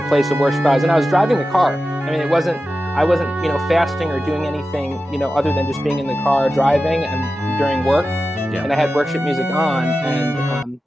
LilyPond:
<<
  \new Staff \with { instrumentName = "Violin" } { \time 4/4 \key fis \minor \tempo 4 = 91 gis''2 fis''4 gis''4 | a''4 a''8 gis''16 fis''16 gis''8 a''16 b''16 cis'''16 a''16 b''8 | a''8 cis'''16 b''16 \tuplet 3/2 { a''4 fis''8 } gis''8 a''16 b''16 \tuplet 3/2 { a''4 gis''8 } | fis''8 e''16 d''16 cis''8 fis''8~ \tuplet 3/2 { fis''4 e''8 } d''8 cis''8 | }
  \new Staff \with { instrumentName = "Oboe" } { \time 4/4 \key fis \minor \tuplet 3/2 { b'4 a'8 gis'4 fis'8 } a'16 fis'16 gis'16 fis'16 eis'16 gis'16 a'16 gis'16 | fis'2. r4 | r2 gis'2 | a'4 fis''2. | }
  \new Staff \with { instrumentName = "Lute" } { \time 4/4 \key fis \minor r16 fis'16 b'16 fis'16 b16 fis'16 b16 fis'16 r16 fis'16 cis''16 fis'16 r16 gis'16 b'16 gis'16 | r16 a'16 cis''16 a'16 fis'16 a'16 cis'16 a'16 a16 a'16 cis''16 a'16 fis'16 a'16 cis'16 a'16 | <cis' a'>2 <gis cis' cis''>2 | <a fis' cis''>1 | }
  \new Staff \with { instrumentName = "Lute" } { \clef bass \time 4/4 \key fis \minor d2 cis2 | fis,2.~ fis,8 r8 | fis,8 d,8 r8 d,8 eis,8 fis,8 gis,8 eis,8 | fis,8 a,8 cis8 e8 fis8 e8 d8 cis8 | }
  \new Staff \with { instrumentName = "Cello" } { \clef bass \time 4/4 \key fis \minor d2 cis2 | fis,2.~ fis,8 r8 | fis,8 d,8 cis,8 d,8 eis,8 fis,8 gis,8 eis,8 | fis,8 a,8 cis8 e8 fis8 e8 d8 cis8 | }
>>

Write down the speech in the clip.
place of worship I was. And I was driving the car. I mean, it wasn't, I wasn't, you know, fasting or doing anything, you know, other than just being in the car driving and during work yeah. and I had worship music on, and um,